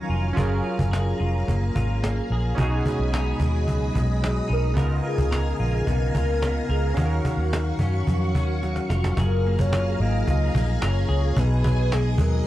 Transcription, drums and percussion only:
0.37 cajon bass loud
0.65 cajon slap soft
0.79 cajon bass medium
0.93 cajon slap loud
1.21 cajon slap soft
1.48 cajon bass medium
1.48 cajon slap soft
1.76 cajon bass medium
2.04 cajon slap loud
2.31 cajon slap soft
2.58 cajon bass loud
2.86 cajon bass loud
3.14 cajon slap loud
3.40 cajon bass medium
3.54 cajon slap soft
3.68 cajon bass medium
3.68 cajon slap soft
3.95 cajon bass medium
4.24 cajon slap loud
4.77 cajon bass loud
5.04 cajon slap soft
5.18 cajon bass medium
5.32 cajon slap loud
5.74 cajon slap soft
5.87 cajon bass medium
5.87 cajon slap soft
6.15 cajon bass medium
6.42 cajon slap loud
6.70 cajon slap soft
6.97 cajon bass loud
7.25 cajon bass medium
7.53 cajon slap loud
7.79 cajon bass medium
7.93 cajon slap soft
8.07 cajon bass medium
8.07 cajon slap soft
8.35 cajon bass medium
8.62 cajon slap soft
8.76 cajon slap medium
8.90 cajon slap medium
9.04 cajon slap medium
9.17 cajon bass loud
9.45 cajon slap soft
9.59 cajon bass medium
9.73 cajon slap loud
9.99 cajon slap soft
10.14 cajon slap soft
10.27 cajon bass medium
10.27 cajon slap soft
10.55 cajon bass loud
10.82 cajon slap loud
11.10 cajon slap soft
11.37 cajon bass loud
11.64 cajon bass loud
11.92 cajon slap loud
12.18 cajon bass loud
12.32 cajon slap soft

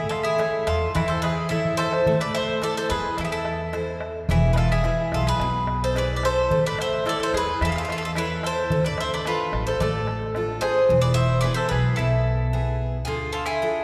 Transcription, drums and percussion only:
0.11 darbuka tek medium
0.39 darbuka tek medium
0.53 darbuka tek soft
0.67 darbuka tek medium
0.81 darbuka tek soft
0.96 darbuka tek medium
0.96 darbuka dum medium
1.24 darbuka tek medium
1.38 darbuka tek soft
1.51 darbuka dum soft
1.65 darbuka dum medium
1.78 darbuka tek medium
1.92 darbuka tek medium
2.06 darbuka dum medium
2.20 darbuka tek soft
2.34 darbuka tek medium
2.48 darbuka tek soft
2.62 darbuka tek medium
2.89 darbuka tek medium
3.04 darbuka tek soft
3.17 darbuka tek medium
3.45 darbuka tek medium
3.73 darbuka tek medium
4.00 darbuka tek medium
4.29 darbuka dum medium
4.42 darbuka tek soft
4.56 darbuka tek medium
4.70 darbuka tek soft
4.84 darbuka tek medium
5.12 darbuka tek medium
5.26 darbuka tek soft
5.40 darbuka tek medium
5.67 darbuka tek medium
5.96 darbuka tek medium
6.23 darbuka tek medium
6.51 darbuka dum medium
6.65 darbuka tek soft
6.79 darbuka tek medium
6.93 darbuka tek soft
7.06 darbuka tek medium
7.34 darbuka tek medium
7.48 darbuka tek soft
7.61 darbuka tek medium
7.89 darbuka tek medium
8.15 darbuka tek medium
8.43 darbuka tek medium
8.70 darbuka dum loud
8.84 darbuka tek soft
8.98 darbuka tek medium
9.12 darbuka tek soft
9.25 darbuka tek medium
9.53 darbuka tek medium
9.81 darbuka tek medium
9.81 darbuka dum medium
10.07 darbuka tek medium
10.21 darbuka tek soft
10.35 darbuka tek medium
10.48 darbuka tek soft
10.62 darbuka tek medium
10.75 darbuka tek soft

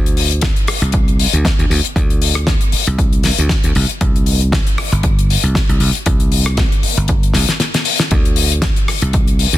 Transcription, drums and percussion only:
0.06 closed hi-hat medium
0.17 open hi-hat loud
0.31 closed hi-hat medium
0.41 kick loud
0.41 snare loud
0.41 closed hi-hat loud
0.56 closed hi-hat medium
0.67 cross-stick medium
0.67 open hi-hat loud
0.82 closed hi-hat soft
0.92 kick loud
0.92 closed hi-hat medium
1.08 closed hi-hat medium
1.19 open hi-hat loud
1.33 closed hi-hat medium
1.45 kick loud
1.45 snare loud
1.45 closed hi-hat medium
1.59 closed hi-hat medium
1.71 open hi-hat loud
1.85 closed hi-hat medium
1.96 kick loud
1.96 closed hi-hat medium
2.10 closed hi-hat medium
2.22 open hi-hat loud
2.35 cross-stick medium
2.35 closed hi-hat medium
2.47 kick loud
2.47 snare loud
2.47 closed hi-hat medium
2.61 closed hi-hat medium
2.72 open hi-hat loud
2.87 closed hi-hat medium
2.98 kick loud
2.98 closed hi-hat medium
3.13 closed hi-hat medium
3.23 snare medium
3.23 open hi-hat loud
3.38 closed hi-hat medium
3.49 kick loud
3.49 snare loud
3.49 closed hi-hat loud
3.64 closed hi-hat medium
3.75 open hi-hat loud
3.89 closed hi-hat medium
4.01 kick loud
4.01 closed hi-hat loud
4.16 closed hi-hat medium
4.26 open hi-hat loud
4.41 closed hi-hat soft
4.52 kick loud
4.52 snare loud
4.52 closed hi-hat loud
4.67 closed hi-hat medium
4.78 cross-stick medium
4.78 open hi-hat loud
4.93 closed hi-hat medium
5.03 kick loud
5.03 closed hi-hat loud
5.19 closed hi-hat medium
5.30 open hi-hat loud
5.44 closed hi-hat medium
5.55 kick loud
5.55 snare loud
5.55 closed hi-hat medium
5.69 closed hi-hat medium
5.80 open hi-hat loud
5.95 closed hi-hat medium
6.06 kick loud
6.06 closed hi-hat loud
6.20 closed hi-hat medium
6.32 open hi-hat loud
6.46 cross-stick medium
6.57 kick loud
6.57 snare loud
6.57 closed hi-hat loud
6.72 closed hi-hat medium
6.83 open hi-hat loud
6.97 closed hi-hat medium
7.08 kick loud
7.08 closed hi-hat medium
7.23 closed hi-hat medium
7.34 snare medium
7.34 open hi-hat loud
7.49 snare medium
7.49 closed hi-hat medium
7.60 snare medium
7.60 closed hi-hat medium
7.74 snare medium
7.74 closed hi-hat medium
7.85 open hi-hat loud
8.00 snare medium
8.00 closed hi-hat medium
8.11 kick loud
8.11 closed hi-hat medium
8.25 closed hi-hat medium
8.36 open hi-hat loud
8.52 closed hi-hat medium
8.62 kick loud
8.62 snare loud
8.62 closed hi-hat loud
8.76 closed hi-hat medium
8.88 cross-stick medium
8.88 open hi-hat loud
9.02 closed hi-hat medium
9.13 kick loud
9.13 closed hi-hat loud
9.28 closed hi-hat medium
9.39 open hi-hat loud
9.53 closed hi-hat medium

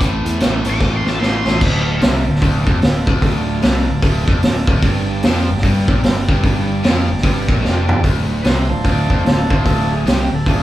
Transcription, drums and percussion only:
0.01 kick loud
0.01 closed hi-hat medium
0.26 closed hi-hat medium
0.40 snare loud
0.40 closed hi-hat medium
0.65 closed hi-hat medium
0.74 snare soft
0.81 kick loud
0.81 snare medium
1.06 snare medium
1.22 snare medium
1.47 snare medium
1.61 kick loud
1.61 crash loud
2.01 snare loud
2.01 open hi-hat medium
2.35 snare soft
2.42 kick loud
2.42 open hi-hat medium
2.67 kick loud
2.82 snare loud
2.82 open hi-hat medium
3.07 kick loud
3.22 kick loud
3.22 open hi-hat medium
3.62 snare loud
3.62 open hi-hat medium
3.76 snare soft
4.02 kick loud
4.02 open hi-hat medium
4.28 kick loud
4.43 snare loud
4.43 open hi-hat medium
4.67 kick loud
4.82 kick loud
4.82 open hi-hat medium
5.23 snare loud
5.23 open hi-hat medium
5.36 snare soft
5.57 snare soft
5.63 kick loud
5.63 open hi-hat medium
5.88 kick loud
6.03 snare loud
6.03 open hi-hat medium
6.29 kick loud
6.44 kick loud
6.44 open hi-hat medium
6.84 snare loud
6.84 open hi-hat medium
7.18 snare soft
7.23 kick loud
7.23 open hi-hat medium
7.49 kick loud
7.65 snare medium
7.89 floor tom loud
8.04 kick loud
8.04 open hi-hat medium
8.44 snare loud
8.44 open hi-hat medium
8.85 kick loud
8.85 open hi-hat medium
9.10 kick loud
9.26 snare loud
9.26 open hi-hat medium
9.50 kick loud
9.66 kick loud
9.66 open hi-hat medium
10.07 snare loud
10.07 open hi-hat medium
10.46 kick loud
10.46 open hi-hat medium

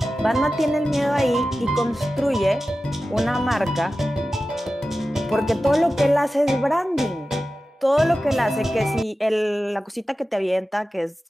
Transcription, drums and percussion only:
0.01 high conga medium
0.01 low agogo medium
0.01 shekere medium
0.19 low conga medium
0.19 low agogo medium
0.34 shekere medium
0.43 high conga medium
0.43 low conga medium
0.43 shekere soft
0.51 low conga soft
0.51 low agogo medium
0.60 shekere medium
0.68 low conga medium
0.85 high conga medium
0.85 low agogo medium
0.93 low conga medium
0.93 shekere medium
1.01 shekere soft
1.18 low conga medium
1.18 low agogo medium
1.18 shekere medium
1.27 high conga medium
1.34 low conga soft
1.34 low agogo medium
1.34 shekere soft
1.43 low conga medium
1.52 shekere medium
1.68 high conga medium
1.68 low conga medium
1.68 low agogo medium
1.76 shekere medium
1.93 low conga medium
1.93 shekere soft
2.01 high conga medium
2.01 low agogo medium
2.01 shekere medium
2.18 low conga medium
2.18 low agogo medium
2.34 shekere medium
2.43 high conga medium
2.43 low conga medium
2.43 shekere soft
2.51 low conga soft
2.51 low agogo medium
2.61 shekere medium
2.68 low conga medium
2.84 high conga medium
2.84 low agogo medium
2.92 low conga medium
2.92 shekere medium
3.01 shekere soft
3.17 low conga loud
3.17 low agogo medium
3.17 shekere medium
3.26 high conga medium
3.34 low conga soft
3.34 low agogo medium
3.34 shekere soft
3.41 low conga medium
3.51 shekere loud
3.66 high conga medium
3.66 low conga medium
3.66 low agogo medium
3.76 shekere medium
3.92 low conga medium
3.92 shekere soft
3.99 high conga loud
3.99 low agogo medium
3.99 shekere medium
4.16 low conga loud
4.16 low agogo medium
4.33 shekere medium
4.41 high conga medium
4.41 low conga medium
4.41 shekere soft
4.50 low conga soft
4.50 low agogo medium
4.57 shekere medium
4.67 low conga medium
4.82 high conga medium
4.82 low agogo medium
4.91 low conga medium
4.91 shekere medium
5.00 shekere soft
5.16 low conga medium
5.16 low agogo medium
5.16 shekere medium
5.25 high conga medium
5.32 low conga soft
5.32 low agogo medium
5.42 low conga medium
5.48 shekere loud
5.65 high conga medium
5.65 low conga medium
5.65 low agogo medium
5.73 shekere medium
5.90 low conga medium
5.90 shekere soft
5.98 high conga loud
5.98 low agogo medium
5.98 shekere medium
6.48 high conga medium
6.48 low agogo medium
6.48 shekere medium
6.98 high conga medium
6.98 low agogo medium
6.98 shekere loud
7.31 high conga medium
7.31 low agogo medium
7.31 shekere loud
7.98 high conga medium
7.98 low agogo medium
7.98 shekere medium
8.14 low conga medium
8.14 low agogo medium
8.31 shekere medium
8.39 high conga medium
8.39 low conga soft
8.47 low conga soft
8.47 low agogo medium
8.64 low conga medium
8.64 shekere loud
8.80 high conga medium
8.80 low agogo medium
8.80 shekere soft
8.98 shekere medium

